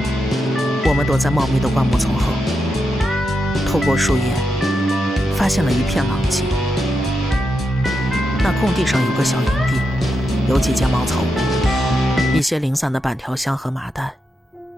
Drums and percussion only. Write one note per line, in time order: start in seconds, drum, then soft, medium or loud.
0.05 closed hi-hat medium
0.31 snare loud
0.31 closed hi-hat medium
0.58 closed hi-hat medium
0.85 kick loud
0.85 closed hi-hat medium
1.12 closed hi-hat medium
1.39 snare loud
1.39 closed hi-hat medium
1.66 closed hi-hat medium
1.93 kick loud
1.93 closed hi-hat medium
2.20 kick medium
2.20 closed hi-hat medium
2.47 snare loud
2.47 closed hi-hat medium
2.74 closed hi-hat medium
3.00 kick loud
3.00 closed hi-hat medium
3.28 closed hi-hat medium
3.55 snare loud
3.55 closed hi-hat medium
3.82 closed hi-hat medium
4.08 kick medium
4.08 closed hi-hat medium
4.35 closed hi-hat medium
4.62 snare loud
4.62 closed hi-hat medium
4.89 closed hi-hat medium
5.16 kick loud
5.16 closed hi-hat medium
5.43 closed hi-hat medium
5.70 snare loud
5.70 closed hi-hat medium
5.97 closed hi-hat medium
6.24 kick loud
6.24 closed hi-hat medium
6.51 kick medium
6.51 closed hi-hat medium
6.77 snare loud
6.77 closed hi-hat medium
7.04 closed hi-hat medium
7.32 kick loud
7.32 closed hi-hat medium
7.59 closed hi-hat medium
7.85 snare loud
7.85 closed hi-hat medium
8.13 closed hi-hat medium
8.40 kick loud
8.40 closed hi-hat medium
8.67 closed hi-hat medium
8.94 snare loud
8.94 closed hi-hat medium
9.21 closed hi-hat medium
9.47 kick loud
9.47 closed hi-hat medium
9.75 closed hi-hat medium
10.01 snare loud
10.01 closed hi-hat medium
10.28 closed hi-hat medium
10.55 kick loud
10.55 closed hi-hat medium
10.82 kick medium
10.82 closed hi-hat medium
11.10 snare medium
11.37 snare medium
11.50 snare medium
11.64 kick loud
11.64 crash loud
11.64 crash medium
12.17 snare loud
12.17 crash medium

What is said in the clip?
我们躲在茂密的灌木丛后，透过树叶，发现了一片狼藉。那空地上有个小营地，有几间茅草屋，一些零散的板条箱和麻袋，